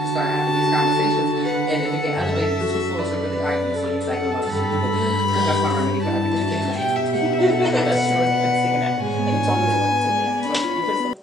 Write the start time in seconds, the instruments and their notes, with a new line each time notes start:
Already playing: cello D3, violin F#4 A5, viola F#4
0.27 violin G4
0.67 violin A4
1.45 violin B4 F#5, viola B4
1.83 violin A4, viola A4
2.21 cello F#2, viola A4, violin E5
2.61 viola F#4
2.97 violin A4 D5, viola B4
3.35 violin B4
3.73 violin A4, viola A4
4.13 violin F#5
4.32 violin A5
4.49 cello G2, violin G4 B5
4.89 violin A4
5.26 viola G4, violin B4
5.65 violin C#5
6.03 viola E4, violin D5 A5
6.41 viola F#4, violin E5
6.78 cello B2, viola G4, violin G5
6.96 violin E5
7.14 violin F#5
7.33 violin E5
7.50 viola A4, violin F#5
7.90 viola B4
8.26 viola B4, violin D5
8.99 cello G#2, viola G#3, violin C#5 G#5
9.19 viola B3
9.36 viola D4
9.54 viola F4
9.72 viola D4, violin B4
9.91 viola B3
10.08 viola G#3, violin D5
10.26 viola B3
10.43 viola D4, violin C#5 B5
10.63 viola F4
10.81 viola D4, violin B4
10.99 viola B3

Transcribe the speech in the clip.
can start having these conversations. And if it get elevated, you too full to really argue. So you like oh, another solution. Because that's my remedy for everything. Take it. That's sure. Take a nap. You talking too much? Take a nap. Go. You pissed off?